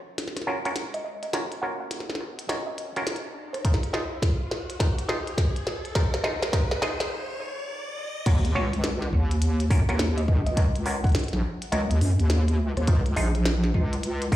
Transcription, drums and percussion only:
0.18 snare, closed hi-hat
0.28 snare
0.37 cross-stick, snare, closed hi-hat
0.42 snare
0.65 closed hi-hat
0.76 snare, closed hi-hat
0.94 closed hi-hat
1.23 closed hi-hat
1.33 snare, closed hi-hat
1.52 closed hi-hat
1.91 snare, closed hi-hat
2.00 snare
2.10 snare
2.15 snare
2.21 cross-stick
2.39 closed hi-hat
2.49 snare, closed hi-hat
2.78 closed hi-hat
2.96 closed hi-hat
3.07 snare, closed hi-hat
3.16 closed hi-hat
3.54 cross-stick, closed hi-hat
3.65 kick, closed hi-hat
3.74 snare
3.83 closed hi-hat
3.94 snare
4.22 kick, snare, closed hi-hat
4.51 snare
4.70 closed hi-hat
4.80 kick, snare, closed hi-hat
4.99 closed hi-hat
5.09 snare
5.27 closed hi-hat
5.38 kick, snare, closed hi-hat
5.56 closed hi-hat
5.67 snare
5.85 closed hi-hat
5.95 kick, snare, closed hi-hat
6.14 snare, closed hi-hat
6.24 snare
6.42 snare
6.53 kick, snare, closed hi-hat
6.71 snare
6.82 snare
7.00 snare, closed hi-hat
8.26 kick, closed hi-hat, crash
8.45 closed hi-hat
8.73 closed hi-hat
8.84 snare, closed hi-hat
9.02 snare
9.13 kick
9.31 closed hi-hat
9.42 closed hi-hat
9.60 closed hi-hat
9.70 kick, open hi-hat
9.89 cross-stick, closed hi-hat
9.99 snare, closed hi-hat
10.18 closed hi-hat
10.28 kick
10.47 closed hi-hat
10.57 kick, closed hi-hat
10.76 closed hi-hat
10.86 open hi-hat
11.04 kick, closed hi-hat
11.07 closed hi-hat
11.09 closed hi-hat
11.12 snare, closed hi-hat
11.15 closed hi-hat
11.19 closed hi-hat
11.24 closed hi-hat
11.28 closed hi-hat
11.33 snare
11.62 closed hi-hat
11.72 closed hi-hat
11.91 closed hi-hat
12.01 snare, open hi-hat
12.20 closed hi-hat
12.30 snare, closed hi-hat
12.48 closed hi-hat
12.77 cross-stick, closed hi-hat
12.87 kick, closed hi-hat
13.06 closed hi-hat
13.16 open hi-hat
13.35 closed hi-hat
13.45 snare, closed hi-hat
13.64 snare
13.74 kick
13.93 closed hi-hat
14.03 closed hi-hat
14.22 closed hi-hat

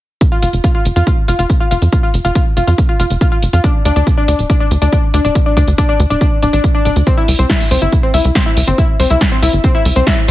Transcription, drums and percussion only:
0.21 kick, closed hi-hat
0.42 closed hi-hat
0.53 closed hi-hat
0.64 kick, closed hi-hat
0.85 closed hi-hat
0.96 closed hi-hat
1.07 kick, closed hi-hat
1.28 closed hi-hat
1.39 closed hi-hat
1.50 kick, closed hi-hat
1.71 closed hi-hat
1.82 closed hi-hat
1.93 kick, closed hi-hat
2.14 closed hi-hat
2.25 closed hi-hat
2.35 kick, closed hi-hat
2.57 closed hi-hat
2.67 closed hi-hat
2.78 kick, closed hi-hat
3.00 closed hi-hat
3.10 closed hi-hat
3.21 kick, closed hi-hat
3.42 closed hi-hat
3.53 closed hi-hat
3.64 kick, closed hi-hat
3.85 closed hi-hat
3.96 closed hi-hat
4.07 kick, closed hi-hat
4.28 closed hi-hat
4.39 closed hi-hat
4.50 kick, closed hi-hat
4.71 closed hi-hat
4.82 closed hi-hat
4.92 kick, closed hi-hat
5.14 closed hi-hat
5.25 closed hi-hat
5.35 kick, closed hi-hat
5.57 kick, closed hi-hat
5.67 closed hi-hat
5.78 kick, closed hi-hat
6.00 closed hi-hat
6.10 closed hi-hat
6.21 kick, closed hi-hat
6.42 closed hi-hat
6.53 closed hi-hat
6.64 kick, closed hi-hat
6.85 closed hi-hat
6.96 closed hi-hat
7.07 kick, closed hi-hat
7.28 open hi-hat
7.39 closed hi-hat
7.50 kick, snare, closed hi-hat
7.60 open hi-hat
7.71 open hi-hat
7.82 closed hi-hat
7.92 kick, closed hi-hat
8.14 open hi-hat
8.25 closed hi-hat
8.35 kick, snare, closed hi-hat
8.57 open hi-hat
8.67 closed hi-hat
8.78 kick, closed hi-hat
9.00 open hi-hat
9.10 closed hi-hat
9.21 kick, snare, closed hi-hat
9.42 open hi-hat
9.53 closed hi-hat
9.64 kick, closed hi-hat
9.85 open hi-hat
9.96 closed hi-hat
10.07 kick, snare, closed hi-hat

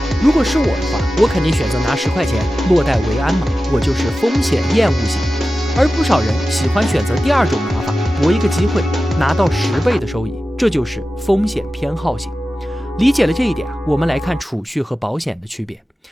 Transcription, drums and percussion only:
0.02 snare
0.11 kick, closed hi-hat, ride bell
0.20 snare
0.29 cross-stick, snare, closed hi-hat
0.46 snare, closed hi-hat, ride bell
0.63 kick, cross-stick, snare, closed hi-hat
0.73 snare
0.82 closed hi-hat, ride bell
0.92 snare
0.99 kick, closed hi-hat
1.09 closed hi-hat
1.17 snare, closed hi-hat, ride bell
1.26 kick, snare
1.35 closed hi-hat, open hi-hat
1.52 kick, closed hi-hat, ride bell
1.62 snare
1.70 cross-stick, closed hi-hat
1.79 snare
1.88 snare, closed hi-hat, ride bell
1.98 closed hi-hat
2.05 kick, cross-stick, snare, closed hi-hat
2.15 snare
2.23 cross-stick, closed hi-hat, ride bell
2.33 snare
2.41 kick, snare, closed hi-hat
2.50 snare
2.58 snare, closed hi-hat, ride bell
2.76 open hi-hat
2.85 snare
2.93 kick, closed hi-hat, ride bell
3.02 snare
3.11 cross-stick, snare, closed hi-hat
3.29 snare, closed hi-hat, ride bell
3.47 kick, cross-stick, snare, closed hi-hat
3.56 snare
3.64 closed hi-hat, ride bell
3.82 kick, closed hi-hat
3.92 closed hi-hat
4.00 snare, closed hi-hat, ride bell
4.09 kick
4.17 open hi-hat
4.26 snare, closed hi-hat
4.35 kick, closed hi-hat, ride bell
4.44 snare
4.52 cross-stick, closed hi-hat
4.61 snare
4.70 snare, closed hi-hat, ride bell
4.79 closed hi-hat
4.87 kick, cross-stick, snare, closed hi-hat
4.97 snare
5.05 cross-stick, closed hi-hat, ride bell
5.15 snare
5.23 kick, snare, closed hi-hat
5.32 snare
5.41 snare, closed hi-hat, ride bell
5.58 open hi-hat
5.68 snare
5.75 kick, closed hi-hat, ride bell
5.85 snare
5.93 cross-stick, snare, closed hi-hat
6.11 snare, closed hi-hat, ride bell
6.29 kick, cross-stick, snare, closed hi-hat
6.38 snare
6.47 closed hi-hat, ride bell
6.55 snare
6.64 kick, closed hi-hat
6.73 closed hi-hat
6.82 snare, closed hi-hat, ride bell
6.91 kick, snare
7.00 closed hi-hat, open hi-hat
7.17 kick, closed hi-hat, ride bell
7.26 snare
7.35 cross-stick, closed hi-hat
7.44 snare
7.52 snare, closed hi-hat, ride bell
7.61 closed hi-hat
7.70 kick, cross-stick, snare, closed hi-hat
7.79 snare
7.87 cross-stick, closed hi-hat, ride bell
7.97 snare
8.05 kick, snare, closed hi-hat
8.14 snare
8.22 snare, closed hi-hat, ride bell
8.41 open hi-hat
8.50 snare
8.58 kick, closed hi-hat, ride bell
8.68 snare
8.76 cross-stick, snare, closed hi-hat
8.94 snare, closed hi-hat, ride bell
9.11 kick, cross-stick, snare, closed hi-hat
9.20 snare
9.29 closed hi-hat, ride bell
9.47 kick, closed hi-hat
9.64 snare, closed hi-hat, open hi-hat, ride bell
9.73 kick, snare, clap, closed hi-hat
9.82 open hi-hat
9.91 clap, open hi-hat
10.00 crash

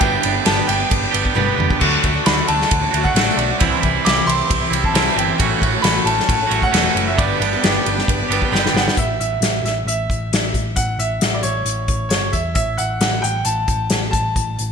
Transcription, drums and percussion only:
0.01 kick, ride
0.23 ride
0.46 snare, ride
0.69 ride
0.91 kick, ride
1.14 ride
1.25 kick
1.38 high tom
1.60 mid tom
1.71 kick
1.81 kick, crash
2.04 kick, ride
2.26 snare, ride
2.48 ride
2.61 snare
2.71 kick, ride
2.94 ride
3.05 kick
3.16 snare, ride
3.29 snare
3.39 ride
3.60 kick, ride
3.83 kick, ride
4.06 snare, ride
4.29 ride
4.51 kick, ride
4.73 ride
4.84 kick
4.95 snare, ride
5.08 snare
5.19 ride
5.40 kick, ride
5.62 kick, ride
5.84 snare, ride
6.07 ride
6.20 snare
6.29 kick, ride
6.51 ride
6.62 kick
6.74 snare, ride
6.97 ride
7.19 kick, ride
7.42 ride
7.64 snare, ride
7.86 ride
7.98 snare
8.08 kick, ride
8.32 ride
8.42 kick
8.55 snare
8.66 snare
8.76 snare
8.88 snare
8.97 kick, closed hi-hat
9.21 closed hi-hat
9.42 snare, closed hi-hat
9.66 snare, closed hi-hat
9.88 closed hi-hat
10.10 kick, closed hi-hat
10.33 snare, closed hi-hat
10.54 kick, closed hi-hat
10.76 kick, closed hi-hat
10.99 closed hi-hat
11.21 snare, closed hi-hat
11.43 closed hi-hat
11.66 closed hi-hat
11.88 kick, closed hi-hat
12.10 snare, closed hi-hat
12.33 kick, closed hi-hat
12.55 kick, closed hi-hat
12.78 closed hi-hat
13.01 snare, closed hi-hat
13.24 closed hi-hat
13.45 closed hi-hat
13.68 kick, closed hi-hat
13.90 snare, closed hi-hat
14.13 kick, closed hi-hat
14.36 kick, closed hi-hat
14.59 closed hi-hat

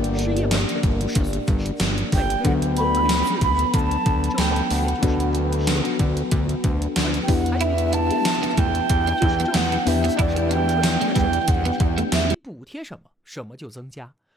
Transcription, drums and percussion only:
0.04 closed hi-hat
0.19 closed hi-hat
0.37 closed hi-hat
0.51 snare, closed hi-hat, tambourine
0.69 closed hi-hat
0.83 kick, closed hi-hat
1.01 closed hi-hat
1.15 kick, closed hi-hat
1.33 closed hi-hat
1.48 kick, closed hi-hat
1.66 closed hi-hat
1.80 snare, closed hi-hat, tambourine
1.98 closed hi-hat
2.12 kick, open hi-hat
2.30 closed hi-hat
2.45 kick, closed hi-hat
2.62 closed hi-hat
2.77 closed hi-hat
2.95 closed hi-hat
3.09 snare, closed hi-hat, tambourine
3.27 closed hi-hat
3.41 kick, closed hi-hat
3.59 closed hi-hat
3.74 kick, closed hi-hat
3.91 closed hi-hat
4.06 kick, closed hi-hat
4.24 closed hi-hat
4.38 snare, closed hi-hat, tambourine
4.56 closed hi-hat
4.70 open hi-hat
4.88 closed hi-hat
5.03 kick, closed hi-hat
5.20 closed hi-hat
5.35 closed hi-hat
5.53 closed hi-hat
5.67 snare, closed hi-hat, tambourine
5.85 closed hi-hat
5.99 kick, closed hi-hat
6.17 closed hi-hat
6.31 kick, closed hi-hat
6.49 closed hi-hat
6.64 kick, closed hi-hat
6.82 closed hi-hat
6.96 snare, closed hi-hat, tambourine
7.14 closed hi-hat
7.28 kick, open hi-hat
7.46 closed hi-hat
7.61 closed hi-hat
7.78 closed hi-hat
7.93 closed hi-hat
8.11 closed hi-hat
8.25 snare, closed hi-hat, tambourine
8.43 closed hi-hat
8.57 kick, closed hi-hat
8.75 closed hi-hat
8.89 kick, closed hi-hat
9.07 closed hi-hat
9.22 kick, closed hi-hat
9.40 closed hi-hat
9.54 snare, closed hi-hat, tambourine
9.72 closed hi-hat
9.87 open hi-hat
10.05 closed hi-hat
10.19 kick, closed hi-hat
10.36 closed hi-hat
10.51 closed hi-hat
10.69 closed hi-hat
10.83 snare, closed hi-hat, tambourine
11.01 closed hi-hat
11.16 kick, closed hi-hat
11.33 closed hi-hat
11.48 kick, closed hi-hat
11.65 closed hi-hat
11.80 kick, closed hi-hat
11.98 closed hi-hat
12.12 snare, closed hi-hat, tambourine
12.30 closed hi-hat

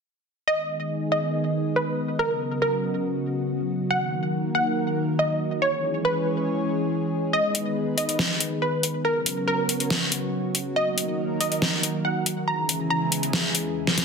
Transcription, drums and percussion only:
7.55 closed hi-hat
7.98 closed hi-hat
8.09 closed hi-hat
8.19 snare
8.40 closed hi-hat
8.83 closed hi-hat
9.26 closed hi-hat
9.69 closed hi-hat
9.80 closed hi-hat
9.90 snare
10.12 closed hi-hat
10.55 closed hi-hat
10.98 closed hi-hat
11.41 closed hi-hat
11.52 closed hi-hat
11.62 snare
11.83 closed hi-hat
12.26 closed hi-hat
12.69 closed hi-hat
13.12 closed hi-hat
13.23 closed hi-hat
13.33 snare
13.55 closed hi-hat
13.87 snare
13.98 snare, closed hi-hat

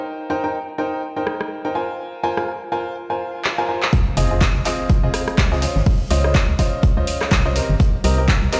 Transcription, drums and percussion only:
1.27 cross-stick
1.41 cross-stick
2.37 cross-stick
3.44 clap
3.83 clap
3.93 kick, closed hi-hat
4.17 closed hi-hat, open hi-hat
4.41 kick, snare, clap, closed hi-hat
4.65 clap, closed hi-hat, open hi-hat
4.89 kick, closed hi-hat
5.14 cross-stick, closed hi-hat, open hi-hat
5.27 cross-stick, closed hi-hat
5.38 kick, snare, clap, closed hi-hat
5.52 snare
5.62 closed hi-hat, open hi-hat
5.77 snare
5.86 kick, open hi-hat
6.11 snare, closed hi-hat, open hi-hat
6.24 cross-stick
6.35 kick, snare, clap, closed hi-hat
6.59 kick, closed hi-hat, open hi-hat
6.83 kick, closed hi-hat
7.07 closed hi-hat, open hi-hat
7.21 cross-stick, clap
7.31 kick, snare, clap, closed hi-hat
7.56 closed hi-hat, open hi-hat
7.80 kick, closed hi-hat
8.04 closed hi-hat, open hi-hat
8.28 kick, snare, clap, closed hi-hat
8.53 clap, closed hi-hat, open hi-hat

